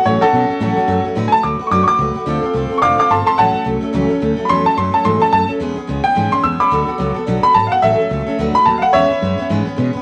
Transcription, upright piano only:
X:1
M:4/4
L:1/8
Q:"Swing" 1/4=216
K:A
V:1 name="Upright piano"
c [FA]6 z | z [ga] d'2 [c'd'] [c'd']3- | [c'd']3 z [=fc'd'] [fd'] [a=c'] [ac'] | [fa]2 z6 |
[b=c'] a c' a c' a a z | z3 =g2 =c' e' [bd']- | [bd']3 z2 b a [=f^f] | e4 z b a [=f^f] |
[ce]4 z4 |]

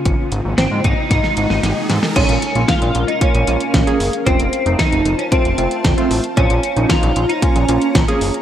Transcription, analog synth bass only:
X:1
M:4/4
L:1/16
Q:1/4=114
K:Bbm
V:1 name="Analog synth bass" clef=bass
A,,, z A,,, A,,, A,,, A,, A,,, z A,,, z A,,, A,,, A,,, z A,, z | B,,, B,,, z B,,, z B,,, B,,, z2 B,,, B,,, z B,,, z G,,, z | F,,, F,,, z F,,, z F,,, F,,, z2 F,,, F,,, z F,,, z =A,,, z | B,,, B,,, z B,,, z B,,, B,,, z2 B,,, B,,, z B,,, z G,,, z |]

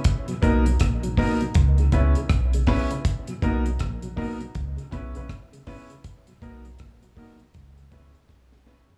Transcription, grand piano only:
X:1
M:4/4
L:1/16
Q:"Swing 16ths" 1/4=80
K:B
V:1 name="Grand piano"
z2 [B,DA] z3 [B,DA] z3 [CEB] z3 [CEB] [EB] | z2 [B,DA] z3 [B,DA] z3 [CEB] [CEB] z2 [CEB] z | z2 [B,DA] z3 [B,DA] z3 [CEB] z3 [CEB] [EB] |]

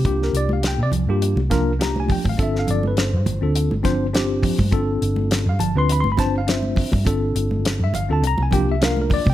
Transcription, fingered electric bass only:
X:1
M:4/4
L:1/16
Q:"Swing 16ths" 1/4=103
K:Gphr
V:1 name="Fingered electric bass" clef=bass
C,,2 C,,3 C, C,, G,,2 C,,6 A,,, | G,,,2 G,,,3 G,, G,,, D,,2 G,,,6 G,, | G,,,2 G,,,3 G,, G,,, D,,2 G,,,6 G,, | G,,,2 G,,,3 G,, G,,, D,, C,, C,,6 C, |]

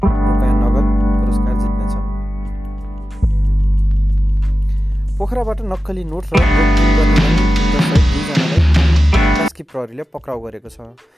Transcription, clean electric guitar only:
X:1
M:4/4
L:1/8
Q:"Swing 16ths" 1/4=76
K:G
V:1 name="Clean electric guitar"
[G,A,B,D]8- | [G,A,B,D]8 | [G,A,B,D]6- [G,A,B,D] [G,A,B,D] |]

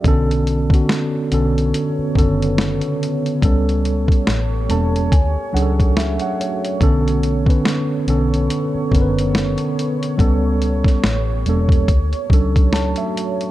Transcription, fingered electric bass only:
X:1
M:4/4
L:1/16
Q:"Swing 16ths" 1/4=71
K:Bm
V:1 name="Fingered electric bass" clef=bass
B,,,3 z3 B,,,2 z2 F,,,3 z3 | C,,3 z A,,,2 E,,,2 D,, z C,,3 z3 | B,,,3 z3 B,,,2 z2 F,,,3 z3 | C,,3 z A,,,2 E,,,2 D,, z C,,3 z3 |]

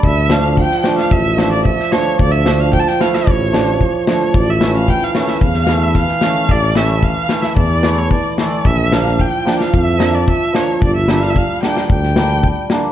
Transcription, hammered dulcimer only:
X:1
M:4/4
L:1/16
Q:1/4=111
K:none
V:1 name="Hammered dulcimer"
z2 [F,A,D] z3 [F,A,D] z3 [F,A,D] z3 [F,A,D] z | z2 [F,A,D] z3 [F,A,E] z3 [F,A,D] z3 [F,A,D] z | z2 [E,A,^C] z3 [E,A,C] z3 [E,A,E] z3 [E,A,C] z | z2 [E,A,^C] z3 [E,A,E] z3 [E,A,E] z3 [E,A,E] z |
z2 [F,_B,D] z3 [F,B,D] z3 [F,B,D] z3 [F,B,D] z | z2 [G,_B,D] z3 [G,B,D] z3 [G,B,D] z3 [G,B,D] z |]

